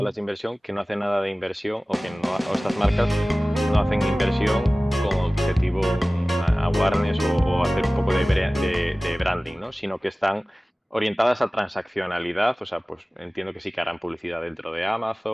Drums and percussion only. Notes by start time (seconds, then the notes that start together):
1.93 snare
2.24 snare
2.39 snare
2.55 snare
2.70 snare
2.84 kick, crash
3.10 closed hi-hat
3.30 cross-stick
3.56 closed hi-hat
3.75 kick
4.01 closed hi-hat
4.20 cross-stick
4.47 closed hi-hat
4.66 kick
4.91 closed hi-hat
5.11 cross-stick
5.38 closed hi-hat
5.57 kick
5.83 closed hi-hat
6.02 cross-stick
6.29 closed hi-hat
6.48 kick
6.74 closed hi-hat
6.94 cross-stick
7.20 closed hi-hat
7.38 kick
7.65 closed hi-hat
7.84 cross-stick
8.10 cross-stick, open hi-hat
8.29 kick, hi-hat pedal
8.55 closed hi-hat
8.74 cross-stick
9.01 closed hi-hat
9.20 kick
9.46 closed hi-hat
9.64 cross-stick
9.91 open hi-hat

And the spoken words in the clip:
las de inversión que no hace nada de inversión o que no, o estas marcas no hacen inversión con objetivo un awareness o, o, hacer un poco de, de, branding, ¿no? Sino que están orientadas a transaccionalidad, o sea, pues entiendo que sí que harán publicidad dentro de Amazon